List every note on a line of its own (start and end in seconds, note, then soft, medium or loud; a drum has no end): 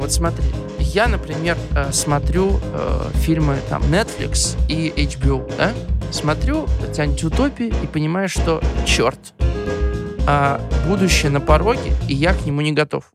0.00 0.20 G#1 loud
0.00 0.19 D#3 medium
0.00 0.24 C#4 medium
0.00 0.24 D#4 medium
0.00 0.24 G#4 medium
0.00 0.24 C5 medium
0.00 closed hi-hat medium
0.00 high conga soft
0.00 shekere medium
0.14 muted clean electric guitar stroke soft
0.14 kick medium
0.26 0.47 A#1 medium
0.26 0.45 F3 medium
0.26 0.39 C#4 medium
0.26 0.39 D#4 medium
0.26 0.39 G#4 medium
0.26 0.39 C5 medium
0.26 closed hi-hat soft
0.26 high conga medium
0.26 shekere medium
0.40 muted clean electric guitar stroke soft
0.40 kick medium
0.40 snare soft
0.40 closed hi-hat medium
0.40 shekere soft
0.53 0.72 D#3 medium
0.53 0.68 C#4 medium
0.53 0.90 C#4 medium
0.53 0.68 D#4 medium
0.53 0.90 D#4 medium
0.53 0.69 G#4 medium
0.53 0.90 G#4 medium
0.53 0.69 C5 medium
0.53 0.91 C5 medium
0.53 closed hi-hat medium
0.53 high conga medium
0.53 shekere medium
0.65 snare soft
0.65 high conga medium
0.78 0.89 F2 medium
0.78 0.98 C#3 medium
0.78 muted clean electric guitar stroke soft
0.78 kick medium
0.78 open hi-hat medium
0.78 low conga medium
0.78 shekere soft
0.92 muted clean electric guitar stroke soft
0.92 closed hi-hat soft
0.92 shekere medium
1.05 1.16 A#1 loud
1.05 1.24 C3 medium
1.05 1.21 C#4 medium
1.05 1.21 D#4 medium
1.05 1.21 G#4 medium
1.05 1.21 C5 medium
1.05 kick medium
1.05 snare soft
1.05 closed hi-hat medium
1.05 high conga soft
1.05 low conga medium
1.05 shekere medium
1.19 1.63 C#4 medium
1.19 1.63 D#4 medium
1.19 1.63 G#4 medium
1.19 1.63 C5 loud
1.31 1.50 C#3 medium
1.31 1.44 C#4 medium
1.31 1.45 D#4 medium
1.31 1.44 G#4 medium
1.31 1.44 C5 medium
1.31 muted fingered electric bass stroke soft
1.31 snare medium
1.31 closed hi-hat soft
1.31 shekere medium
1.44 1.65 A#1 medium
1.44 muted clean electric guitar stroke soft
1.44 snare medium
1.44 closed hi-hat soft
1.44 shekere soft
1.56 1.76 D#3 medium
1.56 muted clean electric guitar stroke soft
1.56 snare soft
1.56 closed hi-hat medium
1.56 high conga soft
1.56 shekere medium
1.71 2.01 G#1 medium
1.71 muted clean electric guitar stroke soft
1.71 kick medium
1.71 high conga medium
1.83 2.03 F3 medium
1.83 1.97 C#4 medium
1.83 1.97 D#4 medium
1.83 1.96 G#4 medium
1.83 1.96 C5 medium
1.83 open hi-hat medium
1.83 high conga medium
1.83 low conga medium
1.83 shekere medium
1.97 2.33 C#4 medium
1.97 2.34 D#4 medium
1.97 2.34 G#4 medium
1.97 2.34 C5 medium
1.97 muted clean electric guitar stroke soft
1.97 snare medium
1.97 closed hi-hat soft
1.97 shekere soft
2.10 2.41 A#1 medium
2.10 2.29 D#3 medium
2.10 closed hi-hat medium
2.10 high conga soft
2.10 shekere medium
2.23 muted clean electric guitar stroke soft
2.23 kick medium
2.35 2.55 F3 medium
2.35 2.49 C#4 medium
2.35 2.48 D#4 medium
2.35 2.48 G#4 medium
2.35 2.48 C5 medium
2.35 snare soft
2.35 closed hi-hat medium
2.35 high conga medium
2.35 low conga medium
2.35 shekere medium
2.49 2.90 G#1 medium
2.49 muted clean electric guitar stroke soft
2.49 kick medium
2.49 snare soft
2.49 closed hi-hat medium
2.49 shekere soft
2.61 2.81 D#3 medium
2.61 2.78 C#4 medium
2.61 2.99 C#4 medium
2.61 2.99 D#4 medium
2.61 2.78 D#4 medium
2.61 2.99 G#4 medium
2.61 2.78 G#4 medium
2.61 2.78 C5 medium
2.61 3.00 C5 medium
2.61 closed hi-hat medium
2.61 high conga medium
2.61 shekere medium
2.76 snare soft
2.88 3.07 C#3 medium
2.88 muted clean electric guitar stroke soft
2.88 kick medium
2.88 open hi-hat medium
2.88 low conga medium
2.88 shekere soft
3.01 3.11 A#1 medium
3.01 muted clean electric guitar stroke soft
3.01 snare soft
3.01 closed hi-hat soft
3.01 shekere medium
3.14 3.35 C#2 medium
3.14 3.33 C3 medium
3.14 3.30 D#4 medium
3.14 3.30 G#4 loud
3.14 3.31 C5 medium
3.14 muted clean electric guitar stroke medium
3.14 kick medium
3.14 closed hi-hat medium
3.14 high conga soft
3.14 low conga medium
3.14 shekere medium
3.28 3.72 C#4 medium
3.28 3.72 D#4 medium
3.28 3.72 G#4 medium
3.28 3.72 C5 medium
3.40 3.60 C#3 medium
3.40 3.54 C#4 medium
3.40 3.53 D#4 medium
3.40 3.53 G#4 medium
3.40 3.52 C5 medium
3.40 kick medium
3.40 snare medium
3.40 closed hi-hat soft
3.40 shekere medium
3.53 3.74 G#1 medium
3.53 muted clean electric guitar stroke soft
3.53 snare medium
3.53 closed hi-hat soft
3.53 shekere soft
3.66 3.85 D#3 medium
3.66 muted clean electric guitar stroke soft
3.66 closed hi-hat medium
3.66 high conga soft
3.66 shekere medium
3.79 4.00 C#2 medium
3.79 muted clean electric guitar stroke soft
3.79 kick medium
3.79 snare medium
3.79 high conga medium
3.92 4.11 F3 medium
3.92 4.06 C#4 medium
3.92 4.05 D#4 medium
3.92 4.04 G#4 medium
3.92 4.04 C5 medium
3.92 open hi-hat medium
3.92 high conga medium
3.92 low conga medium
3.92 shekere medium
4.05 4.43 C#4 medium
4.05 4.43 D#4 medium
4.05 4.43 G#4 medium
4.05 4.44 C5 medium
4.05 muted clean electric guitar stroke soft
4.05 snare medium
4.05 closed hi-hat soft
4.05 shekere soft
4.18 4.39 G#1 loud
4.18 4.38 D#3 medium
4.18 closed hi-hat medium
4.18 high conga soft
4.18 shekere medium
4.31 muted clean electric guitar stroke soft
4.31 kick medium
4.43 4.65 A#1 medium
4.43 4.63 F3 medium
4.43 4.58 C#4 medium
4.43 4.56 D#4 medium
4.43 4.56 G#4 medium
4.43 4.56 C5 medium
4.43 snare soft
4.43 closed hi-hat medium
4.43 high conga medium
4.43 shekere medium
4.57 muted clean electric guitar stroke soft
4.57 kick medium
4.57 closed hi-hat medium
4.57 shekere soft
4.69 4.90 D#3 medium
4.69 4.86 C#4 medium
4.69 5.08 C#4 medium
4.69 4.86 D#4 medium
4.69 5.08 D#4 medium
4.69 4.87 G#4 medium
4.69 5.09 G#4 medium
4.69 4.87 C5 medium
4.69 5.09 C5 medium
4.69 closed hi-hat medium
4.69 high conga medium
4.69 shekere medium
4.84 snare soft
4.84 high conga medium
4.96 5.08 F2 medium
4.96 5.16 C#3 medium
4.96 muted clean electric guitar stroke soft
4.96 kick medium
4.96 snare soft
4.96 open hi-hat medium
4.96 low conga medium
4.96 shekere soft
5.08 muted clean electric guitar stroke medium
5.08 closed hi-hat soft
5.08 shekere medium
5.22 5.34 A#1 medium
5.22 5.42 C3 medium
5.22 5.38 C#4 medium
5.22 5.39 D#4 medium
5.22 5.39 G#4 medium
5.22 5.39 C5 medium
5.22 kick medium
5.22 closed hi-hat medium
5.22 high conga soft
5.22 shekere medium
5.36 5.80 C#4 medium
5.36 5.80 D#4 medium
5.36 5.81 G#4 medium
5.36 5.81 C5 loud
5.48 5.68 C#3 medium
5.48 5.62 C#4 medium
5.48 5.61 D#4 medium
5.48 5.61 G#4 medium
5.48 5.60 C5 medium
5.48 muted fingered electric bass stroke soft
5.48 snare medium
5.48 closed hi-hat soft
5.48 shekere medium
5.61 5.82 A#1 medium
5.61 muted clean electric guitar stroke soft
5.61 snare medium
5.61 closed hi-hat medium
5.61 shekere soft
5.74 5.94 F3 medium
5.74 muted clean electric guitar stroke soft
5.74 closed hi-hat medium
5.74 high conga soft
5.74 shekere medium
5.88 6.19 G#1 medium
5.88 muted clean electric guitar stroke soft
5.88 kick medium
5.88 high conga medium
6.01 6.20 F3 medium
6.01 6.15 C#4 medium
6.01 6.15 D#4 medium
6.01 6.14 G#4 medium
6.01 6.15 C5 medium
6.01 open hi-hat medium
6.01 high conga medium
6.01 low conga medium
6.01 shekere medium
6.14 6.52 C#4 medium
6.14 6.52 D#4 medium
6.14 6.52 G#4 medium
6.14 6.52 C5 medium
6.14 muted clean electric guitar stroke soft
6.14 snare medium
6.14 closed hi-hat soft
6.14 shekere soft
6.27 6.59 A#1 medium
6.27 6.47 D#3 medium
6.27 snare soft
6.27 closed hi-hat medium
6.27 high conga soft
6.27 shekere medium
6.41 muted clean electric guitar stroke soft
6.41 kick medium
6.54 6.73 F3 medium
6.54 6.67 C#4 medium
6.54 6.66 D#4 medium
6.54 6.66 G#4 medium
6.54 6.66 C5 medium
6.54 closed hi-hat soft
6.54 high conga medium
6.54 shekere medium
6.67 7.08 G#1 medium
6.67 muted clean electric guitar stroke soft
6.67 kick medium
6.67 snare soft
6.67 closed hi-hat soft
6.67 shekere soft
6.79 6.98 D#3 medium
6.79 6.95 C#4 medium
6.79 7.17 C#4 medium
6.79 6.96 D#4 medium
6.79 7.17 D#4 medium
6.79 6.96 G#4 medium
6.79 7.17 G#4 medium
6.79 6.96 C5 medium
6.79 7.17 C5 medium
6.79 closed hi-hat medium
6.79 high conga medium
6.79 shekere medium
6.94 high conga medium
7.05 7.25 C#3 medium
7.05 muted clean electric guitar stroke soft
7.05 kick medium
7.05 open hi-hat medium
7.05 low conga medium
7.05 shekere soft
7.18 7.30 A#1 medium
7.18 muted clean electric guitar stroke soft
7.18 closed hi-hat soft
7.18 shekere medium
7.31 7.42 A#1 medium
7.31 7.41 A#2 medium
7.31 7.41 C#3 medium
7.31 7.41 F3 medium
7.31 7.40 F4 medium
7.31 7.41 F4 medium
7.31 7.40 G#4 medium
7.31 7.41 G#4 medium
7.31 7.40 A#4 medium
7.31 7.41 A#4 medium
7.31 kick medium
7.31 snare medium
7.31 high conga medium
7.31 shekere medium
7.71 7.81 A#1 medium
7.71 7.80 A#2 medium
7.71 7.80 C#3 medium
7.71 7.80 F3 medium
7.71 7.80 F4 medium
7.71 7.80 G#4 medium
7.71 7.80 A#4 medium
7.71 kick medium
7.71 snare medium
7.71 high conga medium
7.71 shekere medium
8.35 8.47 A#1 loud
8.35 8.45 A#2 medium
8.35 8.45 C#3 medium
8.35 8.45 F3 medium
8.35 8.45 F4 medium
8.35 8.44 G#4 medium
8.35 8.45 G#4 medium
8.35 8.45 A#4 medium
8.35 kick medium
8.35 snare medium
8.35 high conga medium
8.35 shekere medium
8.61 8.72 A#1 medium
8.61 8.71 A#2 medium
8.61 8.71 C#3 medium
8.61 8.70 F3 medium
8.61 8.71 F4 medium
8.61 8.72 F4 medium
8.61 8.71 G#4 medium
8.61 8.72 G#4 medium
8.61 8.70 A#4 medium
8.61 8.71 A#4 medium
8.61 kick medium
8.61 snare medium
8.61 high conga medium
8.61 shekere medium
8.74 8.85 A#1 medium
8.74 8.84 A#2 medium
8.74 8.84 C#3 medium
8.74 8.84 F3 medium
8.74 8.83 F4 loud
8.74 8.84 F4 medium
8.74 8.84 G#4 loud
8.74 8.84 G#4 medium
8.74 8.84 A#4 medium
8.74 kick medium
8.74 snare medium
8.74 high conga loud
8.74 shekere medium
8.87 8.99 A#1 medium
8.87 8.97 A#2 medium
8.87 8.97 C#3 medium
8.87 8.97 F3 medium
8.87 8.96 F4 medium
8.87 8.97 F4 medium
8.87 8.97 G#4 loud
8.87 8.97 G#4 medium
8.87 8.97 A#4 medium
8.87 kick medium
8.87 snare medium
8.87 high conga loud
8.87 shekere medium
9.39 9.51 A#1 medium
9.39 9.51 F2 medium
9.39 9.59 F3 loud
9.39 9.84 C#4 medium
9.39 9.53 C#4 medium
9.39 9.53 F4 medium
9.39 9.54 F4 medium
9.39 9.84 G#4 medium
9.39 9.53 G#4 medium
9.39 9.85 C5 medium
9.39 9.52 C5 medium
9.39 kick medium
9.39 crash medium
9.39 low conga medium
9.39 shekere medium
9.52 9.63 G#2 medium
9.52 9.65 C#4 medium
9.52 9.66 F4 medium
9.52 9.66 G#4 medium
9.52 9.65 G#4 loud
9.52 9.66 C5 medium
9.52 closed hi-hat soft
9.52 high conga medium
9.52 shekere soft
9.63 9.77 F2 loud
9.63 10.13 G#2 medium
9.63 9.86 C#3 medium
9.63 10.15 G#4 loud
9.63 muted clean electric guitar stroke soft
9.63 high conga medium
9.67 snare medium
9.67 closed hi-hat soft
9.67 shekere medium
9.80 muted clean electric guitar stroke soft
9.80 kick medium
9.80 shekere soft
9.93 10.13 D#2 medium
9.93 10.11 F3 medium
9.93 closed hi-hat medium
9.93 shekere medium
10.05 muted clean electric guitar stroke soft
10.05 closed hi-hat soft
10.05 high conga medium
10.05 shekere soft
10.17 10.38 C3 medium
10.17 10.55 C#4 medium
10.17 10.32 C#4 medium
10.17 10.31 F4 medium
10.17 10.55 G#4 medium
10.17 10.31 G#4 medium
10.17 10.55 C5 medium
10.17 10.30 C5 medium
10.17 kick medium
10.17 open hi-hat medium
10.17 high conga medium
10.17 shekere medium
10.31 10.52 F2 medium
10.31 muted clean electric guitar stroke soft
10.31 closed hi-hat soft
10.31 low conga medium
10.31 shekere soft
10.44 10.56 A#2 loud
10.44 10.57 A#4 medium
10.44 muted clean electric guitar stroke soft
10.44 closed hi-hat medium
10.44 shekere medium
10.58 10.68 A#1 medium
10.58 10.70 C#4 soft
10.58 10.70 F4 medium
10.58 10.70 G#4 medium
10.58 10.70 C5 medium
10.58 closed hi-hat soft
10.58 shekere soft
10.70 10.91 A#1 medium
10.70 11.19 A#2 medium
10.70 10.90 C3 medium
10.70 11.20 A#4 medium
10.70 muted clean electric guitar stroke soft
10.70 kick medium
10.70 snare medium
10.70 closed hi-hat medium
10.70 shekere medium
10.82 11.19 C#4 medium
10.82 11.20 G#4 medium
10.82 11.20 D#5 medium
10.82 snare soft
10.82 closed hi-hat soft
10.82 low conga medium
10.82 shekere soft
10.97 11.15 C#3 medium
10.97 11.10 C#4 medium
10.97 11.09 F4 medium
10.97 11.09 G#4 medium
10.97 11.09 C5 medium
10.97 closed hi-hat medium
10.97 high conga medium
10.97 shekere medium
11.10 11.20 F2 loud
11.10 muted clean electric guitar stroke soft
11.10 kick medium
11.10 snare medium
11.10 closed hi-hat soft
11.10 shekere soft
11.23 11.43 A#1 medium
11.23 11.29 G#2 medium
11.23 11.41 C#3 medium
11.23 11.30 G#4 medium
11.23 muted clean electric guitar stroke soft
11.23 closed hi-hat medium
11.23 high conga loud
11.23 shekere medium
11.36 11.85 F2 medium
11.36 11.52 F4 medium
11.36 11.86 F4 medium
11.36 11.52 G#4 soft
11.36 11.52 C5 medium
11.36 closed hi-hat soft
11.36 shekere soft
11.47 11.69 A#1 medium
11.47 11.68 F3 medium
11.47 11.92 C#4 medium
11.47 11.92 G#4 medium
11.47 11.93 C5 medium
11.47 kick medium
11.47 closed hi-hat medium
11.47 low conga medium
11.47 shekere medium
11.62 11.73 C#4 medium
11.62 11.74 G#4 medium
11.62 11.74 C5 medium
11.62 closed hi-hat soft
11.62 high conga medium
11.62 shekere soft
11.74 11.86 F2 medium
11.74 11.94 C#3 medium
11.74 muted clean electric guitar stroke soft
11.74 snare medium
11.74 closed hi-hat soft
11.74 high conga medium
11.74 shekere medium
11.87 muted clean electric guitar stroke soft
11.87 kick medium
11.87 snare soft
11.87 shekere soft
12.01 12.32 A#1 medium
12.01 12.20 F3 medium
12.01 closed hi-hat medium
12.01 shekere medium
12.14 muted clean electric guitar stroke soft
12.14 closed hi-hat soft
12.14 high conga medium
12.14 shekere soft
12.26 12.46 D#3 medium
12.26 12.40 C#4 medium
12.26 12.52 C#4 medium
12.26 12.40 F4 medium
12.26 12.39 G#4 medium
12.26 12.52 G#4 medium
12.26 12.39 C5 medium
12.26 12.52 C5 loud
12.26 kick medium
12.26 snare soft
12.26 open hi-hat medium
12.26 high conga medium
12.26 shekere medium
12.40 12.50 A#1 medium
12.40 muted clean electric guitar stroke soft
12.40 closed hi-hat soft
12.40 shekere soft